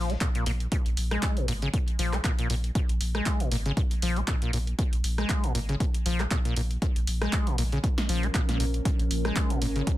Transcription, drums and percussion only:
0.10 closed hi-hat
0.21 kick, clap, closed hi-hat
0.35 closed hi-hat
0.46 open hi-hat
0.60 closed hi-hat
0.72 kick, closed hi-hat
0.86 closed hi-hat
0.97 open hi-hat
1.11 cross-stick, closed hi-hat
1.23 kick, clap, closed hi-hat
1.37 closed hi-hat
1.48 open hi-hat
1.62 closed hi-hat
1.74 kick, closed hi-hat
1.88 closed hi-hat
1.99 open hi-hat
2.13 cross-stick, clap, closed hi-hat
2.24 kick, clap, closed hi-hat
2.39 closed hi-hat
2.50 open hi-hat
2.64 closed hi-hat
2.75 kick, closed hi-hat
2.89 closed hi-hat
3.01 open hi-hat
3.15 cross-stick, closed hi-hat
3.26 kick, clap, closed hi-hat
3.40 closed hi-hat
3.52 open hi-hat
3.66 closed hi-hat
3.77 kick, closed hi-hat
3.91 closed hi-hat
4.02 open hi-hat
4.17 closed hi-hat
4.28 kick, clap, closed hi-hat
4.42 closed hi-hat
4.53 open hi-hat
4.67 closed hi-hat
4.79 kick, closed hi-hat
4.93 closed hi-hat
5.04 open hi-hat
5.18 cross-stick, closed hi-hat
5.29 kick, clap, closed hi-hat
5.44 closed hi-hat
5.55 open hi-hat
5.69 closed hi-hat
5.80 kick, closed hi-hat
5.94 closed hi-hat
6.06 open hi-hat
6.20 cross-stick, clap, closed hi-hat
6.31 kick, clap, closed hi-hat
6.45 closed hi-hat
6.56 open hi-hat
6.71 closed hi-hat
6.82 kick, closed hi-hat
6.96 closed hi-hat
7.07 open hi-hat
7.22 cross-stick, closed hi-hat
7.33 kick, clap, closed hi-hat
7.47 closed hi-hat
7.58 open hi-hat
7.72 closed hi-hat
7.84 kick, closed hi-hat
7.98 snare, closed hi-hat
8.09 open hi-hat
8.23 closed hi-hat
8.34 kick, clap, closed hi-hat
8.49 snare, closed hi-hat
8.60 open hi-hat
8.74 closed hi-hat
8.85 kick, closed hi-hat
8.99 closed hi-hat
9.11 open hi-hat
9.25 cross-stick, closed hi-hat
9.36 kick, clap, closed hi-hat
9.50 closed hi-hat
9.62 open hi-hat
9.76 closed hi-hat
9.87 kick, closed hi-hat

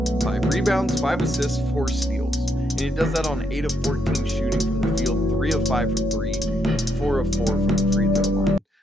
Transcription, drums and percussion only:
0.06 closed hi-hat
0.21 closed hi-hat, low bongo
0.43 low bongo
0.52 closed hi-hat
0.66 closed hi-hat
0.89 closed hi-hat, low bongo
0.97 closed hi-hat
1.20 low bongo
1.34 closed hi-hat
1.42 closed hi-hat
1.88 closed hi-hat
2.02 closed hi-hat
2.33 closed hi-hat
2.48 closed hi-hat
2.70 closed hi-hat
2.78 closed hi-hat
3.01 low bongo
3.16 closed hi-hat
3.24 closed hi-hat
3.69 closed hi-hat
3.84 closed hi-hat, low bongo
4.07 low bongo
4.15 closed hi-hat
4.29 closed hi-hat
4.52 closed hi-hat, low bongo
4.60 closed hi-hat
4.83 low bongo
4.98 closed hi-hat
5.06 closed hi-hat
5.51 closed hi-hat
5.66 closed hi-hat
5.97 closed hi-hat
6.11 closed hi-hat
6.33 closed hi-hat
6.42 closed hi-hat
6.65 low bongo
6.79 closed hi-hat
6.87 closed hi-hat
7.33 closed hi-hat
7.47 closed hi-hat, low bongo
7.69 low bongo
7.78 closed hi-hat
7.92 closed hi-hat
8.15 closed hi-hat, low bongo
8.24 closed hi-hat
8.47 low bongo

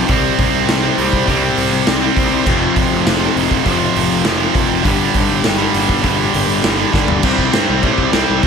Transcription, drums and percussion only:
0.08 kick, open hi-hat
0.38 kick, open hi-hat
0.69 snare, open hi-hat
0.98 open hi-hat
1.13 kick
1.28 kick, open hi-hat
1.57 open hi-hat
1.87 snare, open hi-hat
2.17 kick, open hi-hat
2.46 kick, crash
2.76 kick, open hi-hat
3.07 snare, open hi-hat
3.37 open hi-hat
3.51 kick
3.66 kick, open hi-hat
3.96 open hi-hat
4.25 snare, open hi-hat
4.55 kick, open hi-hat
4.85 kick, open hi-hat
5.14 kick, open hi-hat
5.44 snare, open hi-hat
5.74 open hi-hat
5.89 kick
6.03 kick, open hi-hat
6.34 open hi-hat
6.64 snare, open hi-hat
6.93 kick, snare
7.08 floor tom
7.23 kick, crash
7.38 kick
7.53 snare, crash
7.83 kick, crash
7.98 kick
8.13 snare, crash
8.43 kick, crash

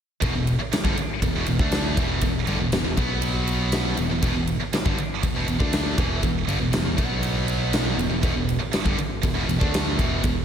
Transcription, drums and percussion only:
0.22 kick, ride
0.47 ride
0.73 snare, ride
0.85 kick
0.97 ride
1.22 kick, ride
1.46 ride
1.59 kick
1.72 snare, ride
1.97 kick, ride
2.21 kick, ride
2.47 ride
2.72 snare, ride
2.97 kick, ride
3.22 ride
3.47 ride
3.72 snare, ride
3.97 ride
4.22 kick, ride
4.47 ride
4.73 snare, ride
4.86 kick
4.98 ride
5.23 kick, ride
5.48 ride
5.60 kick
5.73 snare, ride
5.98 kick, ride
6.23 kick, ride
6.48 ride
6.73 snare, ride
6.98 kick, ride
7.23 ride
7.48 ride
7.73 snare, ride
7.99 ride
8.23 kick, ride
8.49 ride
8.73 snare, ride
8.86 kick
8.98 ride
9.23 kick, ride
9.49 ride
9.61 kick
9.74 snare, ride
9.99 kick, ride
10.24 kick, ride

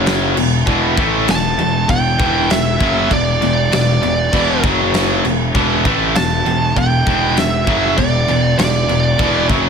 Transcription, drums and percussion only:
0.06 snare, crash
0.37 crash
0.67 kick, crash
0.97 kick, crash
1.28 snare, crash
1.59 crash
1.89 kick, crash
2.20 kick, crash
2.50 snare, crash
2.81 kick, crash
3.11 kick, crash
3.42 crash
3.72 snare, crash
4.03 crash
4.33 kick, crash
4.64 kick, crash
4.94 snare, crash
5.25 crash
5.55 kick, crash
5.85 kick, crash
6.15 snare, crash
6.46 crash
6.76 kick, crash
7.07 kick, crash
7.37 snare, crash
7.67 kick, crash
7.98 kick, crash
8.28 crash
8.59 snare, crash
8.89 crash
9.19 kick, crash
9.49 kick, crash

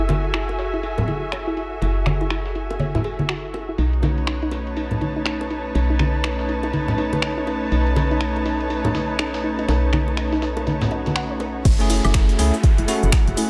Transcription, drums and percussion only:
0.09 snare, ride, high bongo, high conga
0.24 ride
0.34 finger snap, ride
0.49 ride, high bongo
0.59 snare, ride
0.73 ride
0.83 ride
0.98 high bongo, low conga
1.08 ride, high conga
1.32 finger snap, ride, high bongo
1.57 ride
1.82 ride, high bongo
2.06 finger snap, ride, high conga
2.21 high bongo
2.30 finger snap, ride
2.46 snare
2.55 ride
2.70 ride, high bongo
2.79 ride, high conga
2.95 snare, low conga
3.04 ride, high bongo
3.19 high conga
3.29 finger snap, open hi-hat
3.54 ride, high bongo
3.78 ride
3.93 ride
4.03 snare, ride, high bongo, high conga
4.18 ride
4.27 finger snap, ride
4.42 ride
4.51 snare, ride, high bongo
4.67 ride
4.77 ride
4.91 high bongo, low conga
5.01 ride, high conga
5.26 finger snap, ride
5.41 high bongo
5.50 ride
5.75 ride, high bongo
5.99 finger snap, ride, high conga
6.24 finger snap, ride, high bongo
6.39 snare
6.49 ride
6.63 ride, high bongo
6.73 ride, high conga
6.88 snare, low conga
6.98 ride
7.13 high bongo, high conga
7.22 finger snap, open hi-hat
7.47 ride, high bongo
7.72 ride
7.87 ride
7.96 snare, ride, high bongo, high conga
8.11 ride
8.21 finger snap, ride
8.36 ride, high bongo
8.46 snare, ride
8.60 ride
8.70 ride
8.84 high bongo, low conga
8.94 snare, open hi-hat, high conga
9.19 finger snap, ride, high bongo
9.34 snare, open hi-hat
9.59 ride
9.68 snare, open hi-hat, high bongo
9.93 finger snap, ride, high conga
10.08 high bongo
10.17 finger snap, ride
10.32 snare
10.42 snare, ride
10.57 ride, high bongo
10.67 snare, ride, high conga
10.81 snare, ride, low conga
10.91 ride, high bongo
11.06 snare, ride, high conga
11.16 finger snap, open hi-hat
11.40 ride, high bongo
11.65 kick, closed hi-hat, crash, ride, shaker
11.80 closed hi-hat, ride
11.90 snare, open hi-hat, ride, shaker
12.05 ride, high woodblock, shaker
12.14 finger snap, kick, snare, closed hi-hat, ride
12.29 closed hi-hat, ride
12.39 snare, open hi-hat, ride, shaker
12.54 ride, shaker
12.63 kick, closed hi-hat, ride, shaker
12.78 closed hi-hat
12.88 open hi-hat, ride, shaker
13.03 shaker
13.12 finger snap, kick, snare, closed hi-hat, ride, shaker
13.28 closed hi-hat
13.37 open hi-hat, ride, shaker

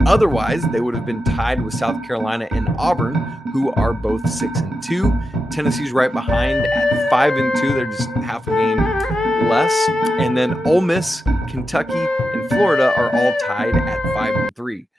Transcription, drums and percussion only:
0.00 taiko, taiko low-mid, taiko mid, taiko high, high woodblock
0.16 taiko low-mid, taiko mid
0.31 taiko low-mid, taiko mid, taiko high, high woodblock
0.47 taiko low-mid, taiko mid, taiko high, high woodblock
0.63 taiko low-mid, taiko mid, taiko high, high woodblock
0.94 taiko low-mid, taiko mid, high woodblock
1.10 taiko high, high woodblock
1.26 taiko, taiko low-mid, taiko mid, taiko high, high woodblock
1.58 taiko low-mid, taiko mid, taiko high, high woodblock
1.73 taiko low-mid, taiko mid, taiko high, high woodblock
1.88 taiko high, high woodblock
2.20 taiko high, high woodblock
2.51 taiko, taiko high, high woodblock
2.68 taiko low-mid, taiko mid
2.83 taiko high, high woodblock
2.98 taiko low-mid, taiko mid, taiko high, high woodblock
3.14 taiko low-mid, taiko mid, taiko high, high woodblock
3.46 taiko high, high woodblock
3.62 taiko high, high woodblock
3.77 taiko, taiko low-mid, taiko mid, taiko high, high woodblock
4.09 taiko high, high woodblock
4.24 taiko low-mid, taiko mid, taiko high, high woodblock
4.40 taiko high, high woodblock
4.56 taiko low-mid, taiko mid
4.72 taiko high, high woodblock
4.88 taiko high, high woodblock
5.03 taiko, taiko low-mid, taiko mid, taiko high, high woodblock
5.34 taiko low-mid, taiko mid, taiko high, high woodblock
5.51 taiko high, high woodblock
5.65 taiko low-mid, taiko mid, taiko high, high woodblock
5.97 taiko high, high woodblock
6.13 taiko high, high woodblock
6.28 taiko, taiko low-mid, taiko high, high woodblock
6.59 taiko low-mid
6.75 taiko high, high woodblock
6.91 taiko low-mid, taiko high, high woodblock
7.08 high woodblock
7.38 taiko low-mid, taiko high
7.54 taiko high, high woodblock
7.69 taiko low-mid
8.00 taiko low-mid, taiko high, high woodblock
8.16 taiko low-mid, taiko high, high woodblock
8.47 taiko low-mid, high woodblock
8.63 taiko high
8.78 taiko, taiko mid, taiko high, high woodblock
9.10 taiko mid
9.25 taiko high, high woodblock
9.40 taiko mid, taiko high, high woodblock
9.56 high woodblock
9.87 taiko mid, taiko high
10.03 taiko high, high woodblock
10.19 taiko mid
10.49 taiko mid, taiko high, high woodblock
10.65 taiko mid, taiko high, high woodblock
10.96 taiko mid, high woodblock
11.26 taiko, taiko low-mid, taiko high, high woodblock
11.41 taiko low-mid
11.57 taiko low-mid
11.73 taiko high, high woodblock
11.89 taiko high, high woodblock
12.05 high woodblock
12.19 taiko low-mid
12.35 taiko high
12.50 taiko low-mid, taiko high, high woodblock
12.97 taiko low-mid, taiko high, high woodblock
13.13 taiko high, high woodblock
13.43 high woodblock
13.59 taiko high
13.73 taiko, taiko low-mid, taiko mid, taiko high, high woodblock
14.05 taiko low-mid, taiko mid
14.21 taiko high
14.35 taiko low-mid, taiko mid, taiko high, high woodblock

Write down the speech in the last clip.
Otherwise, they would have been tied with South Carolina and Auburn, who are both 6 and 2. Tennessee's right behind at 5 and 2. They're just half a game less. And then Ole Miss, Kentucky, and Florida are all tied at 5 and 3.